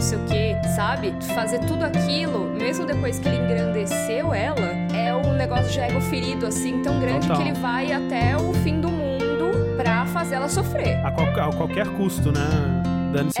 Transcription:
0.00 0.27 F1 medium
0.00 0.30 F3 medium
0.00 0.37 A#3 medium
0.00 0.36 D4 medium
0.00 0.26 F5 loud
0.30 0.60 F1 loud
0.30 0.63 F3 medium
0.30 1.28 E5 loud
0.63 1.57 F1 medium
0.63 1.93 F3 medium
0.96 2.25 C4 medium
1.29 2.58 G3 medium
1.29 1.95 E5 loud
1.61 2.89 G1 medium
1.61 3.61 E4 medium
1.94 3.25 F3 medium
1.94 2.57 D5 medium
2.27 3.32 C4 medium
2.59 3.24 G3 medium
2.59 3.06 C5 medium
2.92 3.25 G1 medium
2.92 3.32 G4 medium
3.25 4.24 F1 medium
3.25 4.56 F3 medium
3.25 3.91 D5 loud
3.58 3.89 D4 medium
3.90 4.88 D4 medium
3.90 4.57 E5 loud
4.25 5.20 G1 medium
4.57 5.89 F3 medium
4.57 5.04 F5 medium
4.89 5.22 D4 medium
5.06 5.55 D5 medium
5.23 5.54 F1 medium
5.23 5.96 D4 medium
5.56 5.87 G1 loud
5.56 8.21 A4 medium
5.56 5.91 D5 medium
5.89 6.84 F1 medium
5.89 7.21 F3 medium
5.89 7.83 A4 medium
6.23 6.54 C4 medium
6.55 7.54 C4 medium
6.88 8.17 A1 medium
6.88 9.52 F4 medium
7.21 8.53 F3 medium
7.55 7.87 C4 medium
7.88 8.61 C4 medium
8.21 8.52 G1 loud
8.21 8.38 G4 medium
8.38 8.61 A4 medium
8.54 9.49 F1 loud
8.54 9.84 F3 medium
8.87 9.18 A#3 medium
9.20 10.18 A#3 medium
9.20 9.82 A#4 medium
9.53 10.49 G1 medium
9.53 10.92 D4 medium
9.86 10.84 F3 medium
9.86 10.86 F5 medium
10.19 10.51 A#3 medium
10.52 10.83 F1 medium
10.52 10.92 A#3 medium
10.85 11.16 F1 loud
10.85 11.18 F3 medium
10.85 11.16 E5 medium
11.18 12.14 F1 loud
11.18 12.51 F3 medium
11.18 11.65 D5 loud
11.52 12.57 C4 medium
11.70 13.32 C5 medium
11.85 12.50 G3 medium
12.18 12.48 E1 medium
12.18 12.35 D4 medium
12.35 12.57 E4 medium
12.51 13.13 F1 medium
12.51 13.32 F3 medium
12.84 13.16 C4 medium
13.17 13.32 C4 medium

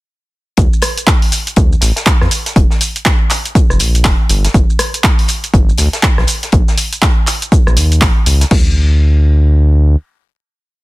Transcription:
0.57 0.68 D2 loud
0.57 kick loud
0.57 closed hi-hat medium
0.57 shaker soft
0.73 shaker soft
0.82 cross-stick medium
0.82 closed hi-hat medium
0.82 open hi-hat loud
0.82 shaker medium
0.97 closed hi-hat medium
0.97 shaker soft
1.07 kick loud
1.07 snare loud
1.07 clap loud
1.07 closed hi-hat medium
1.07 shaker soft
1.22 open hi-hat medium
1.32 closed hi-hat medium
1.32 open hi-hat loud
1.32 shaker medium
1.47 closed hi-hat medium
1.47 shaker soft
1.56 1.75 D2 medium
1.56 kick loud
1.56 closed hi-hat medium
1.56 shaker soft
1.72 shaker soft
1.81 1.92 A1 loud
1.81 snare soft
1.81 closed hi-hat medium
1.81 open hi-hat loud
1.81 shaker medium
1.96 snare medium
1.96 closed hi-hat medium
1.96 shaker soft
2.06 kick loud
2.06 snare loud
2.06 clap loud
2.06 closed hi-hat medium
2.06 shaker soft
2.21 2.28 F2 loud
2.21 cross-stick medium
2.21 snare medium
2.31 closed hi-hat medium
2.31 open hi-hat loud
2.31 shaker medium
2.46 snare soft
2.46 closed hi-hat medium
2.46 shaker soft
2.56 2.66 F1 loud
2.56 kick loud
2.56 closed hi-hat medium
2.56 shaker soft
2.70 snare medium
2.70 shaker soft
2.81 closed hi-hat medium
2.81 open hi-hat loud
2.81 shaker medium
2.96 closed hi-hat medium
2.96 shaker soft
3.05 kick loud
3.05 snare loud
3.05 clap loud
3.05 closed hi-hat medium
3.05 shaker soft
3.30 clap soft
3.30 closed hi-hat medium
3.30 open hi-hat loud
3.30 shaker medium
3.45 closed hi-hat medium
3.45 shaker soft
3.55 kick loud
3.55 closed hi-hat medium
3.55 shaker soft
3.70 3.81 F1 loud
3.70 cross-stick medium
3.70 shaker soft
3.79 4.06 A#1 medium
3.79 closed hi-hat medium
3.79 open hi-hat loud
3.79 shaker medium
3.95 closed hi-hat medium
3.95 shaker soft
4.04 4.15 F1 loud
4.04 kick loud
4.04 snare loud
4.04 clap loud
4.04 closed hi-hat loud
4.04 open hi-hat medium
4.04 shaker soft
4.29 4.48 G1 loud
4.29 closed hi-hat medium
4.29 open hi-hat loud
4.29 shaker medium
4.45 snare medium
4.45 closed hi-hat medium
4.45 shaker soft
4.54 4.64 G1 loud
4.54 kick loud
4.54 closed hi-hat medium
4.54 shaker soft
4.70 shaker soft
4.79 cross-stick medium
4.79 closed hi-hat medium
4.79 open hi-hat loud
4.79 shaker medium
4.94 closed hi-hat medium
4.94 shaker soft
5.03 kick loud
5.03 snare loud
5.03 clap loud
5.03 closed hi-hat loud
5.03 closed hi-hat medium
5.03 shaker soft
5.19 open hi-hat medium
5.28 closed hi-hat medium
5.28 open hi-hat loud
5.28 shaker medium
5.44 closed hi-hat medium
5.44 shaker soft
5.54 5.72 G1 medium
5.54 kick loud
5.54 closed hi-hat medium
5.54 shaker soft
5.69 shaker soft
5.78 5.88 D2 loud
5.78 snare soft
5.78 closed hi-hat medium
5.78 open hi-hat loud
5.78 shaker medium
5.93 snare medium
5.93 closed hi-hat medium
5.93 shaker soft
6.03 kick loud
6.03 snare loud
6.03 clap loud
6.03 closed hi-hat medium
6.03 closed hi-hat loud
6.03 shaker soft
6.18 6.25 A#1 loud
6.18 cross-stick medium
6.18 snare medium
6.27 closed hi-hat medium
6.27 open hi-hat loud
6.27 shaker medium
6.43 snare soft
6.43 closed hi-hat medium
6.43 shaker soft
6.52 6.63 A#1 loud
6.52 kick loud
6.52 closed hi-hat medium
6.52 shaker soft
6.68 snare medium
6.68 shaker soft
6.78 closed hi-hat medium
6.78 open hi-hat loud
6.78 shaker medium
6.93 closed hi-hat medium
6.93 shaker soft
7.02 kick loud
7.02 snare loud
7.02 clap loud
7.02 closed hi-hat medium
7.02 shaker soft
7.27 clap soft
7.27 closed hi-hat medium
7.27 open hi-hat loud
7.27 shaker medium
7.42 closed hi-hat medium
7.42 shaker soft
7.52 kick loud
7.52 closed hi-hat medium
7.52 shaker soft
7.67 7.78 A#1 loud
7.67 cross-stick medium
7.67 shaker soft
7.77 8.03 D#2 medium
7.77 closed hi-hat medium
7.77 open hi-hat loud
7.77 shaker medium
7.92 closed hi-hat medium
7.92 shaker soft
8.01 8.12 A#1 medium
8.01 kick loud
8.01 snare loud
8.01 clap loud
8.01 closed hi-hat loud
8.01 open hi-hat medium
8.01 shaker soft
8.26 8.45 C#2 loud
8.26 closed hi-hat medium
8.26 open hi-hat loud
8.26 shaker medium
8.41 snare soft
8.41 closed hi-hat medium
8.41 shaker soft
8.51 9.96 D2 loud
8.51 kick loud
8.51 crash medium

